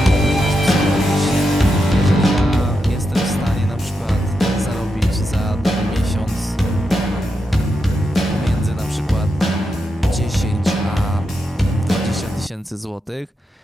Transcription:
<<
  \new Staff \with { instrumentName = "Lead electric guitar" } { \time 4/4 \key c \major \tempo 4 = 96 g''2. r4 | r1 | r1 | r1 |
r1 | }
  \new Staff \with { instrumentName = "Distorted electric guitar" } { \clef bass \time 4/4 \key c \major <g, d g>8 <g, d g>8 <g, d g>8 <g, d g>8 <g, d g>8 <g, d g>8 <g, d g>8 <g, d g>8 | r1 | r1 | r1 |
r1 | }
  \new Staff \with { instrumentName = "Fingered electric bass" } { \clef bass \time 4/4 \key c \major g,,8 g,,8 g,,8 g,,8 g,,8 f,8 g,,8 g,,8 | g,,8 g,,8 g,,8 g,,8 g,,8 g,,8 b,,8 a,,8 | bes,,4 bes,,4 bes,,8 bes,,8 bes,,8 bes,,8 | d,8 d,8 d,8 d,8 d,8 d,8 f,8 e,8 |
f,,4 f,,4 f,,8 f,,8 f,,8 f,,8 | }
  \new DrumStaff \with { instrumentName = "Drums" } \drummode { \time 4/4 <hho bd>8 hho8 <hho sn>8 hho8 hho8 <hho bd>8 bd16 toml16 sn16 bd16 | <hho bd>8 <hho bd>8 <hho sn>8 <hho bd>8 hho8 <hho bd>8 <hho sn>8 hho8 | <hho bd>8 <hho bd>8 <hho sn>8 <hho bd>8 hho8 <hho bd>8 <hho sn>8 hho8 | <hho bd>8 <hho bd>8 <hho sn>8 <hho bd>8 hho8 <hho bd>8 <hho sn>8 hho8 |
<hho bd>8 <hho bd>8 <hho sn>8 <hho bd>8 hho8 <hho bd>8 <hho sn>8 hho8 | }
>>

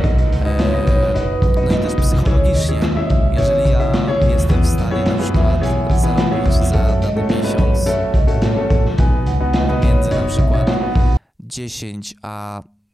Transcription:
<<
  \new Staff \with { instrumentName = "Vibraphone" } { \time 4/4 \key b \mixolydian \tempo 4 = 107 r4 cis''8 cis''8 b'4 dis''4 | cis''8 r4 e''8 cis''4. r8 | r4. e''8 gis''8 fis''4 e''8~ | e''8 dis''4 cis''8 e''8 dis''8 cis''8. r16 |
gis''8 fis''8 dis''8 cis''8 r8 e''8 fis''8 fis''8 | }
  \new Staff \with { instrumentName = "Grand piano" } { \time 4/4 \key b \mixolydian <dis' fis' b' dis''>8 r16 <dis' fis' b' dis''>16 r16 <dis' fis' b' dis''>8 r16 <dis' fis' b' dis''>8 r16 <dis' fis' b' dis''>16 r16 <dis' fis' b' dis''>8 r16 | <cis' e' gis' cis''>8 r16 <cis' e' gis' cis''>16 r16 <cis' e' gis' e''>8 r16 <cis' e' gis' cis''>8 r16 <cis' e' gis' e''>16 r16 <cis' e' gis' cis''>8 r16 | <b e' gis' b'>8 r16 <b e' gis' cis''>16 r16 <b e' gis' b'>8 r16 <b e' gis' cis''>8 r16 <b e' gis' b'>16 r16 <b e' gis' cis''>8 r16 | <a cis' fis' a'>8 r16 <a cis' fis' a'>16 r16 <a cis' fis' b'>8 r16 <a cis' fis' a'>8 r16 <a cis' fis' a'>16 r16 <a cis' fis' a'>8 r16 |
<b dis' fis' b'>8 r16 <b dis' fis' b'>16 r16 <b dis' fis' b'>8 r16 <b dis' fis' cis''>8 r16 <b dis' fis' cis''>16 r16 <b dis' fis' b'>8 r16 | }
  \new Staff \with { instrumentName = "Fingered electric bass" } { \clef bass \time 4/4 \key b \mixolydian b,,8 cis,4 b,,8 fis,,8 fis,8. r16 fis,,16 c,16 | cis,8 dis,4 cis,8 gis,,8 cis8. r16 cis,16 dis,16 | e,8 fis,4 e,8 b,,8 e8. r16 e,16 eis,16 | fis,8 gis,4 fis,8. r16 cis,16 a,8 r16 a,,16 ais,,16 |
b,,8 cis,4 b,,8 fis,,8 b,8. r16 b,,16 c,16 | }
  \new DrumStaff \with { instrumentName = "Drums" } \drummode { \time 4/4 <hh bd>16 hh16 hh8 <hh sn>8 <hh bd sn>16 sn16 hh8 <hh bd>16 hh16 <hh sn>8 <hh bd>16 sn16 | <hh bd>8 hh8 <hh sn>8 <hh bd>8 hh8 <hh bd>16 hh16 <hh sn>8 <hh bd>16 sn16 | <hh bd>16 hh16 hh8 <hh sn>8 <hh bd sn>16 sn16 hh8 <hh bd>16 hh16 <hh sn>8 <hh bd>16 sn16 | <hh bd>16 hh16 hh8 <hh sn>8 <hh bd>8 hh8 <hh bd>16 hh16 <hh sn>8 <hh bd>16 sn16 |
<hh bd>8 hh8 <hh sn>8 <hh bd sn>8 hh8 <hh bd>8 <hh sn>8 <hho bd>8 | }
>>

